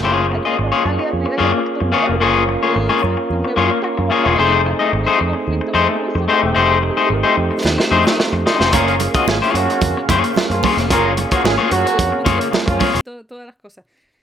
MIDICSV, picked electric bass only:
0, 0, Header, 1, 2, 480
1, 0, Start_track
1, 0, Tempo, 543478
1, 27, Time_signature, 4, 2, 24, 8
1, 11490, End_track
2, 0, Start_track
2, 0, Title_t, "Picked electric bass"
2, 0, Program_c, 0, 34
2, 43, Note_on_c, 0, 30, 82
2, 336, Note_off_c, 0, 30, 0
2, 523, Note_on_c, 0, 32, 80
2, 620, Note_off_c, 0, 32, 0
2, 756, Note_on_c, 0, 42, 101
2, 856, Note_off_c, 0, 42, 0
2, 1001, Note_on_c, 0, 41, 82
2, 1099, Note_off_c, 0, 41, 0
2, 1240, Note_on_c, 0, 42, 80
2, 1339, Note_off_c, 0, 42, 0
2, 1603, Note_on_c, 0, 42, 106
2, 1692, Note_off_c, 0, 42, 0
2, 1849, Note_on_c, 0, 29, 77
2, 1963, Note_off_c, 0, 29, 0
2, 1963, Note_on_c, 0, 30, 86
2, 2256, Note_off_c, 0, 30, 0
2, 2437, Note_on_c, 0, 32, 78
2, 2537, Note_off_c, 0, 32, 0
2, 2684, Note_on_c, 0, 42, 108
2, 2782, Note_off_c, 0, 42, 0
2, 2917, Note_on_c, 0, 41, 86
2, 3017, Note_off_c, 0, 41, 0
2, 3156, Note_on_c, 0, 42, 80
2, 3257, Note_off_c, 0, 42, 0
2, 3522, Note_on_c, 0, 42, 98
2, 3612, Note_off_c, 0, 42, 0
2, 3763, Note_on_c, 0, 28, 97
2, 3852, Note_off_c, 0, 28, 0
2, 3877, Note_on_c, 0, 29, 90
2, 4173, Note_off_c, 0, 29, 0
2, 4354, Note_on_c, 0, 32, 91
2, 4456, Note_off_c, 0, 32, 0
2, 4602, Note_on_c, 0, 41, 88
2, 4701, Note_off_c, 0, 41, 0
2, 4837, Note_on_c, 0, 39, 86
2, 4938, Note_off_c, 0, 39, 0
2, 5074, Note_on_c, 0, 41, 75
2, 5176, Note_off_c, 0, 41, 0
2, 5436, Note_on_c, 0, 41, 99
2, 5528, Note_off_c, 0, 41, 0
2, 5682, Note_on_c, 0, 28, 83
2, 5771, Note_off_c, 0, 28, 0
2, 5790, Note_on_c, 0, 29, 96
2, 6089, Note_off_c, 0, 29, 0
2, 6271, Note_on_c, 0, 32, 77
2, 6374, Note_off_c, 0, 32, 0
2, 6515, Note_on_c, 0, 41, 85
2, 6616, Note_off_c, 0, 41, 0
2, 6754, Note_on_c, 0, 39, 79
2, 6856, Note_off_c, 0, 39, 0
2, 6992, Note_on_c, 0, 41, 81
2, 7094, Note_off_c, 0, 41, 0
2, 7356, Note_on_c, 0, 41, 100
2, 7448, Note_off_c, 0, 41, 0
2, 7598, Note_on_c, 0, 29, 90
2, 7689, Note_off_c, 0, 29, 0
2, 7712, Note_on_c, 0, 30, 91
2, 8010, Note_off_c, 0, 30, 0
2, 8193, Note_on_c, 0, 32, 79
2, 8295, Note_off_c, 0, 32, 0
2, 8429, Note_on_c, 0, 42, 84
2, 8533, Note_off_c, 0, 42, 0
2, 8670, Note_on_c, 0, 41, 92
2, 8774, Note_off_c, 0, 41, 0
2, 8913, Note_on_c, 0, 42, 91
2, 9015, Note_off_c, 0, 42, 0
2, 9274, Note_on_c, 0, 42, 98
2, 9367, Note_off_c, 0, 42, 0
2, 9515, Note_on_c, 0, 29, 94
2, 9631, Note_off_c, 0, 29, 0
2, 9631, Note_on_c, 0, 30, 92
2, 9930, Note_off_c, 0, 30, 0
2, 10106, Note_on_c, 0, 32, 75
2, 10211, Note_off_c, 0, 32, 0
2, 10349, Note_on_c, 0, 42, 103
2, 10453, Note_off_c, 0, 42, 0
2, 10588, Note_on_c, 0, 41, 85
2, 10692, Note_off_c, 0, 41, 0
2, 10831, Note_on_c, 0, 42, 85
2, 10934, Note_off_c, 0, 42, 0
2, 11197, Note_on_c, 0, 42, 103
2, 11289, Note_off_c, 0, 42, 0
2, 11435, Note_on_c, 0, 28, 98
2, 11490, Note_off_c, 0, 28, 0
2, 11490, End_track
0, 0, End_of_file